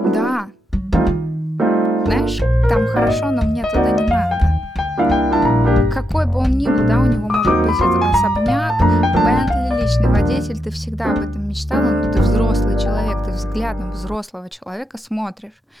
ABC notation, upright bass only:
X:1
M:3/4
L:1/8
Q:"Swing" 1/4=178
K:Fmix
V:1 name="Upright bass" clef=bass
z4 ^F, =E, | E,3 z3 | [K:Gm] G,,,2 B,,,2 A,,,2 | _A,,,2 E,, z D,,2 |
F,,2 E,, z D,,2 | C,,2 B,,,2 G,,,2 | F,,,2 C,, z B,,,2 | C,, z E,,2 F,,2 |
G,, z A,,2 F,,2 | (3D,, B,,, G,,, C,,2 B,,,2 | E,,6 | D,,4- D,, A,,, |
G,,,6- | G,,,6 |]